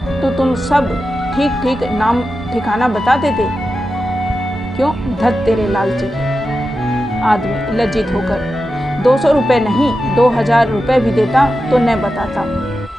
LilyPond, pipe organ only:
<<
  \new Staff \with { instrumentName = "Pipe organ" } { \time 4/4 \key fis \minor \tempo 4 = 93 <b cis' gis'>1 | <a cis' a'>1 | \key a \major <a cis' a'>2 <a d' a'>2 | <b e' gis'>2 <a e' a'>2 |
<b d' fis'>2 <a bis fis'>4 <gis d' e'>4 | }
  \new Staff \with { instrumentName = "Pipe organ" } { \clef bass \time 4/4 \key fis \minor eis,1 | fis,1 | \key a \major fis,8 a,8 b,8 cis8 d8 b,8 a,8 cis8 | d8 fis8 e8 d8 cis8 b,8 a,8 cis8 |
d8 cis8 b,8 cis8 dis8 dis,8 e,8 gis,8 | }
>>